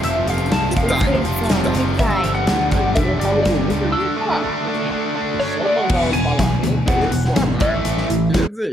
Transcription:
Already playing: overdriven electric guitar A3
0.01 picked electric bass F1, overdriven electric guitar F2 C3 F3, lead electric guitar E5, closed hi-hat
0.26 picked electric bass F1, overdriven electric guitar F2 C3 F3, lead electric guitar F5, closed hi-hat
0.50 picked electric bass C2, overdriven electric guitar F2 C3 F3, lead electric guitar A5, snare, closed hi-hat
0.75 picked electric bass F1, overdriven electric guitar F2 C3 F3, lead electric guitar F5, kick, closed hi-hat
1.00 picked electric bass D2, overdriven electric guitar F2 C3 F3, kick, closed hi-hat
1.24 picked electric bass F1, overdriven electric guitar F2 C3 F3, closed hi-hat
1.49 picked electric bass F1, overdriven electric guitar F2 C3 F3, snare, closed hi-hat
1.74 picked electric bass F#1, overdriven electric guitar F2 C3 F3, closed hi-hat
1.98 picked electric bass G1, overdriven electric guitar G2 D3 G3, lead electric guitar E5, kick, closed hi-hat
2.21 picked electric bass G1, overdriven electric guitar G2 D3 G3, closed hi-hat
2.35 lead electric guitar F#5
2.46 picked electric bass D2, overdriven electric guitar G2 D3 G3, snare, closed hi-hat
2.70 picked electric bass G1, overdriven electric guitar G2 D3 G3, kick, closed hi-hat
2.95 picked electric bass E1, overdriven electric guitar G2 D3 G3, lead electric guitar E5, kick, closed hi-hat
3.20 picked electric bass G1, overdriven electric guitar G2 D3 G3, lead electric guitar D5, closed hi-hat
3.43 picked electric bass G1, overdriven electric guitar G2 D3 G3, lead electric guitar D5, kick, snare, closed hi-hat
3.68 picked electric bass C#2, overdriven electric guitar G2 D3 G3, closed hi-hat
3.92 overdriven electric guitar D3 A3 D4, lead electric guitar A4
4.17 overdriven electric guitar D3 A3 D4
4.42 overdriven electric guitar D3 A3 D4
4.67 overdriven electric guitar D3 A3 D4
4.90 overdriven electric guitar D3 A3 D4
5.15 overdriven electric guitar D3 A3 D4
5.40 overdriven electric guitar D3 A3 D4, lead electric guitar C#5
5.65 overdriven electric guitar D3 A3 D4, lead electric guitar D5
5.77 lead electric guitar F#5
5.89 picked electric bass E1, overdriven electric guitar E2 B2 E3, kick, crash
6.03 snare
6.13 picked electric bass E1, overdriven electric guitar E2 B2, lead electric guitar G#5, closed hi-hat
6.38 picked electric bass B1, overdriven electric guitar E2 B2, kick, snare, closed hi-hat
6.62 picked electric bass D2, overdriven electric guitar E2 B2, closed hi-hat
6.86 picked electric bass E1, overdriven electric guitar E2 B2 E3, lead electric guitar F#5, kick, closed hi-hat
7.00 snare
7.10 picked electric bass E1, overdriven electric guitar E2 B2, closed hi-hat
7.24 snare
7.35 picked electric bass G#1, overdriven electric guitar E2 B2, snare, closed hi-hat
7.59 picked electric bass A1, overdriven electric guitar A2 E3 A3, lead electric guitar E5, kick, closed hi-hat
7.83 picked electric bass A1, overdriven electric guitar A2 E3 A3, closed hi-hat
7.97 snare
8.09 picked electric bass A1, overdriven electric guitar A2 E3, closed hi-hat
8.33 picked electric bass E2, overdriven electric guitar A2 E3, kick, snare, closed hi-hat

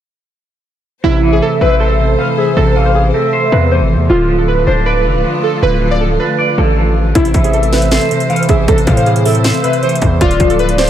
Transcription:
1.04 808-style bass A1, clean electric guitar C3, string section E3 A3 C5, synth keys E4, soft synth lead E5
1.23 clean electric guitar E3
1.32 synth keys G#4
1.42 synth keys A4
1.61 808-style bass A1, clean electric guitar C4, synth keys B4
1.80 synth keys A4, clean electric guitar C5
1.99 clean electric guitar C3
2.18 clean electric guitar E3, soft synth lead F5
2.38 synth keys G#4, soft synth lead E5
2.57 808-style bass A1, clean electric guitar C3, synth keys A4
2.76 clean electric guitar E3, soft synth lead F5
2.85 synth keys C5
2.95 synth keys G#4
3.14 clean electric guitar C4, synth keys A4, soft synth lead E5
3.33 clean electric guitar C5
3.52 808-style bass E2, clean electric guitar C3, synth keys B4
3.71 clean electric guitar E3, synth keys C5
3.81 808-style bass G#1
3.95 808-style bass E2
4.09 808-style bass D1, clean electric guitar D3, string section D3 F4, synth keys F4
4.29 clean electric guitar F3
4.38 synth keys A4
4.48 synth keys B4
4.67 808-style bass D1, clean electric guitar D4, synth keys C5
4.86 synth keys B4, clean electric guitar D5
5.05 808-style bass F1, clean electric guitar D3
5.15 808-style bass D1
5.24 clean electric guitar F3
5.43 synth keys A4
5.62 808-style bass D1, clean electric guitar D3, synth keys B4
5.81 clean electric guitar F3
5.91 synth keys D5
6.01 synth keys A4
6.20 clean electric guitar D4, synth keys B4
6.39 clean electric guitar D5
6.58 808-style bass A1, clean electric guitar D3, synth keys A4
6.77 clean electric guitar F3
7.15 808-style bass A1, clean electric guitar C3, string section E3 C5, synth keys E4, soft synth lead E5, kick, closed hi-hat
7.25 closed hi-hat
7.34 808-style bass A1, clean electric guitar E3, kick, closed hi-hat
7.44 synth keys G#4, closed hi-hat
7.53 synth keys A4, closed hi-hat
7.63 closed hi-hat
7.73 clean electric guitar C4, synth keys B4, snare, closed hi-hat
7.82 closed hi-hat
7.91 synth keys A4, clean electric guitar C5, snare, closed hi-hat
8.01 closed hi-hat
8.11 clean electric guitar C3, closed hi-hat
8.20 closed hi-hat
8.30 clean electric guitar E3, soft synth lead F5, closed hi-hat
8.36 closed hi-hat
8.43 closed hi-hat
8.49 808-style bass A1, synth keys G#4, soft synth lead E5, kick, closed hi-hat
8.68 808-style bass A1, clean electric guitar C3, synth keys A4, kick, closed hi-hat
8.78 closed hi-hat
8.87 808-style bass A2, clean electric guitar E3, soft synth lead F5, kick, closed hi-hat
8.97 synth keys C5, closed hi-hat
9.06 synth keys G#4, closed hi-hat
9.16 closed hi-hat
9.25 clean electric guitar C4, synth keys A4, soft synth lead E5, open hi-hat
9.35 closed hi-hat
9.44 clean electric guitar C5, snare, closed hi-hat
9.54 closed hi-hat
9.64 clean electric guitar C3, synth keys B4, closed hi-hat
9.73 closed hi-hat
9.83 clean electric guitar E3, synth keys C5, closed hi-hat
9.89 closed hi-hat
9.95 closed hi-hat
10.02 808-style bass E2, kick, closed hi-hat
10.21 808-style bass D1, clean electric guitar D3, string section D3 A3 F4, synth keys F4, soft synth lead D5, kick, closed hi-hat
10.31 closed hi-hat
10.40 808-style bass D1, clean electric guitar F3, kick, closed hi-hat
10.50 synth keys A4, closed hi-hat
10.59 synth keys B4, closed hi-hat
10.69 closed hi-hat
10.78 clean electric guitar D4, synth keys C5, snare, closed hi-hat

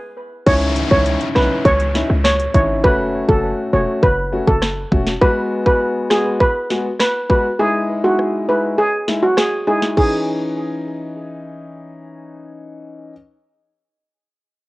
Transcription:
0.46 808-style bass C#2, grand piano C#4 D#4 E4, steel pan C#5, kick, closed hi-hat, crash, downlifter
0.61 closed hi-hat
0.76 closed hi-hat
0.91 808-style bass C#2, grand piano C#4 D#4 E4, steel pan C#5, kick
1.06 closed hi-hat
1.21 closed hi-hat
1.35 808-style bass B1, grand piano C#4 D#4 E4, steel pan B4, cross-stick, snare, closed hi-hat
1.65 808-style bass C#2, steel pan C#5, kick, closed hi-hat
1.80 closed hi-hat
1.95 grand piano C#4 D#4 E4, snare, closed hi-hat
2.10 808-style bass C#2
2.24 steel pan C#5, cross-stick, snare, closed hi-hat
2.40 closed hi-hat
2.54 808-style bass G#1, grand piano C#4 D#4 E4, steel pan C#5, kick, closed hi-hat
2.84 808-style bass F#1, grand piano A3 C#4 F#4, steel pan B4, kick
3.28 808-style bass F#1, grand piano A3 C#4 F#4, steel pan A4, kick
3.73 808-style bass E1, grand piano A3 C#4 F#4, steel pan C#5
4.03 808-style bass F#1, steel pan B4, kick
4.32 grand piano A3 C#4 F#4
4.47 808-style bass F#1, steel pan A4, kick
4.62 cross-stick, snare
4.92 808-style bass E1, grand piano A3 C#4 F#4, kick
5.07 snare
5.21 grand piano G#3 B3 F#4, steel pan B4, kick
5.66 grand piano G#3 B3 F#4, steel pan B4, kick
6.10 grand piano G#3 B3 F#4, steel pan G#4, cross-stick, snare
6.40 steel pan B4, kick
6.70 grand piano G#3 B3 F#4, snare
6.99 steel pan B4, cross-stick, snare
7.29 grand piano G#3 B3 F#4, steel pan B4, kick
7.59 grand piano G#3 D#4 E4, steel pan G#4
8.04 grand piano G#3 D#4 E4, steel pan F#4
8.19 cross-stick
8.48 grand piano G#3 D#4 E4, steel pan B4
8.78 steel pan G#4
9.08 grand piano G#3 D#4 E4, snare
9.23 steel pan F#4
9.37 steel pan G#4, cross-stick, snare
9.67 grand piano G#3 D#4 E4, steel pan G#4
9.82 snare
9.96 grand piano E3 C#4 D#4, steel pan G#4, kick, crash

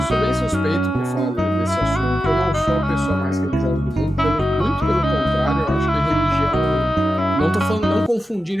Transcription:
0.09 fretless electric bass B1, tenor saxophone D#4, tine electric piano F#4
0.52 fretless electric bass F#2, tenor saxophone C#4, tine electric piano D#4
0.74 tine electric piano C#4
0.95 fretless electric bass B2
1.17 tine electric piano C#4
1.37 fretless electric bass F#2, tenor saxophone D#4, tine electric piano D#4
1.68 tenor saxophone E4
1.81 fretless electric bass G#1, tine electric piano C#4
1.96 tenor saxophone F#4
2.03 tine electric piano B3
2.24 fretless electric bass F#1, tenor saxophone E4, tine electric piano F#4
2.54 tenor saxophone D#4
2.67 fretless electric bass C#2, tine electric piano D#4
2.83 tenor saxophone C#4
2.89 tine electric piano C#4
3.10 fretless electric bass F#2
3.32 tine electric piano C#4
3.52 fretless electric bass C#2, tine electric piano E4
3.96 fretless electric bass F#1, tine electric piano D#4
4.18 tine electric piano C#4, tenor saxophone E4
4.39 fretless electric bass F#1, tenor saxophone D#4, tine electric piano F#4
4.60 tenor saxophone C#4
4.81 fretless electric bass C#2, tine electric piano D#4, tenor saxophone E4
5.04 tine electric piano C#4, tenor saxophone D#4
5.25 fretless electric bass C#2
5.46 tine electric piano C#4, tenor saxophone C#4
5.68 fretless electric bass C#2, tine electric piano E4, tenor saxophone F#4
5.88 tenor saxophone E4
6.11 fretless electric bass F#1, tine electric piano D#4
6.32 tine electric piano C#4
6.54 fretless electric bass B1, tenor saxophone D#4, tine electric piano F#4
6.97 fretless electric bass F#2, tine electric piano D#4
7.18 tine electric piano C#4, tenor saxophone E4
7.39 fretless electric bass F#2, tenor saxophone F#4
7.60 tenor saxophone C#4, tine electric piano C#4
7.82 fretless electric bass F#2, tenor saxophone D#4, tine electric piano D#4

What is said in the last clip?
sou bem suspeito para falar de, desse assunto, porque eu não sou a pessoa mais religiosa do mundo, pelo, muito pelo contrário, eu acho que religião. Não tô falando, não confundir